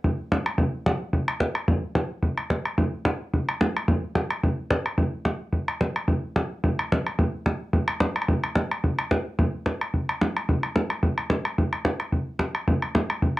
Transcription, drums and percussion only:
0.04 bodhran medium
0.32 bodhran medium
0.46 bodhran medium
0.58 bodhran medium
0.86 bodhran medium
1.13 bodhran medium
1.28 bodhran medium
1.40 bodhran medium
1.55 bodhran medium
1.68 bodhran loud
1.95 bodhran medium
2.23 bodhran medium
2.38 bodhran medium
2.50 bodhran medium
2.65 bodhran medium
2.78 bodhran medium
3.05 bodhran medium
3.34 bodhran medium
3.49 bodhran medium
3.61 bodhran medium
3.77 bodhran medium
3.88 bodhran medium
4.15 bodhran medium
4.30 bodhran medium
4.44 bodhran medium
4.70 bodhran medium
4.86 bodhran medium
4.98 bodhran medium
5.25 bodhran medium
5.53 bodhran medium
5.68 bodhran medium
5.81 bodhran medium
5.96 bodhran medium
6.08 bodhran medium
6.36 bodhran medium
6.64 bodhran medium
6.79 bodhran medium
6.92 bodhran medium
7.07 bodhran medium
7.19 bodhran medium
7.46 bodhran medium
7.73 bodhran medium
7.88 bodhran medium
8.00 bodhran medium
8.16 bodhran medium
8.22 bodhran medium
8.28 bodhran medium
8.44 bodhran medium
8.55 bodhran medium
8.71 bodhran medium
8.84 bodhran medium
8.99 bodhran medium
9.11 bodhran loud
9.39 bodhran medium
9.66 bodhran medium
9.81 bodhran medium
9.94 bodhran medium
10.09 bodhran medium
10.21 bodhran medium
10.37 bodhran medium
10.49 bodhran medium
10.63 bodhran medium
10.76 bodhran medium
10.90 bodhran medium
11.03 bodhran medium
11.18 bodhran medium
11.30 bodhran medium
11.45 bodhran medium
11.58 bodhran medium
11.73 bodhran medium
11.85 bodhran medium
12.00 bodhran medium
12.12 bodhran medium
12.39 bodhran medium
12.55 bodhran medium
12.68 bodhran medium
12.82 bodhran medium
12.95 bodhran medium
13.10 bodhran medium
13.22 bodhran medium

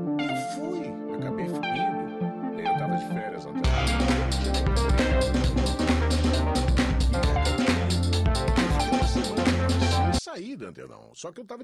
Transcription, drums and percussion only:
3.64 kick loud
3.64 closed hi-hat medium
3.64 crash medium
3.64 tambourine soft
3.87 closed hi-hat medium
3.87 tambourine medium
4.00 snare soft
4.00 tambourine soft
4.08 snare loud
4.08 clap loud
4.08 closed hi-hat medium
4.08 tambourine soft
4.32 closed hi-hat medium
4.32 tambourine medium
4.44 tambourine soft
4.54 closed hi-hat medium
4.54 tambourine soft
4.67 kick medium
4.76 closed hi-hat medium
4.76 tambourine medium
4.89 kick loud
4.89 tambourine soft
4.98 snare loud
4.98 clap loud
4.98 closed hi-hat medium
4.98 tambourine soft
5.11 kick loud
5.21 closed hi-hat medium
5.21 tambourine medium
5.34 snare medium
5.34 tambourine soft
5.44 kick loud
5.44 closed hi-hat loud
5.44 tambourine soft
5.56 snare soft
5.66 closed hi-hat medium
5.66 tambourine medium
5.79 snare soft
5.79 tambourine soft
5.89 snare loud
5.89 clap loud
5.89 closed hi-hat medium
5.89 tambourine soft
6.10 snare soft
6.10 closed hi-hat medium
6.10 tambourine medium
6.24 snare medium
6.24 tambourine soft
6.33 closed hi-hat medium
6.33 tambourine soft
6.55 snare soft
6.55 closed hi-hat medium
6.55 tambourine medium
6.68 kick loud
6.68 tambourine soft
6.78 snare loud
6.78 clap loud
6.78 closed hi-hat medium
6.78 tambourine soft
6.91 kick medium
7.00 kick medium
7.00 closed hi-hat medium
7.00 tambourine medium
7.13 tambourine soft
7.23 kick loud
7.23 closed hi-hat loud
7.23 tambourine soft
7.45 closed hi-hat medium
7.45 tambourine medium
7.58 snare soft
7.58 tambourine soft
7.68 snare loud
7.68 clap loud
7.68 closed hi-hat medium
7.68 tambourine soft
7.90 closed hi-hat medium
7.90 tambourine medium
8.03 tambourine soft
8.13 closed hi-hat medium
8.13 tambourine soft
8.26 kick loud
8.35 closed hi-hat medium
8.35 tambourine medium
8.48 kick loud
8.48 tambourine soft
8.57 snare loud
8.57 clap loud
8.57 closed hi-hat loud
8.57 tambourine soft
8.70 kick loud
8.80 closed hi-hat medium
8.80 tambourine medium
8.92 snare medium
8.92 tambourine soft
9.02 kick loud
9.02 closed hi-hat medium
9.02 tambourine soft
9.15 snare soft
9.24 closed hi-hat medium
9.24 tambourine medium
9.37 snare soft
9.37 tambourine soft
9.47 snare loud
9.47 clap loud
9.47 closed hi-hat medium
9.47 tambourine soft
9.69 snare soft
9.69 closed hi-hat medium
9.69 tambourine medium
9.82 snare medium
9.82 tambourine soft
9.91 closed hi-hat medium
9.91 tambourine soft
10.14 snare soft
10.14 closed hi-hat medium
10.14 tambourine medium

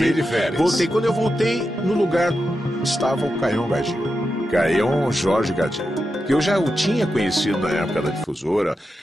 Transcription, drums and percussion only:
5.62 closed hi-hat medium
5.79 closed hi-hat soft
5.97 closed hi-hat medium
6.14 closed hi-hat soft
6.32 closed hi-hat medium
6.49 closed hi-hat soft
6.67 closed hi-hat medium
6.84 closed hi-hat soft
7.01 closed hi-hat medium
7.19 closed hi-hat soft
7.36 closed hi-hat medium
7.54 closed hi-hat soft
7.54 percussion blips medium
7.71 closed hi-hat medium
7.89 closed hi-hat soft
8.06 closed hi-hat medium

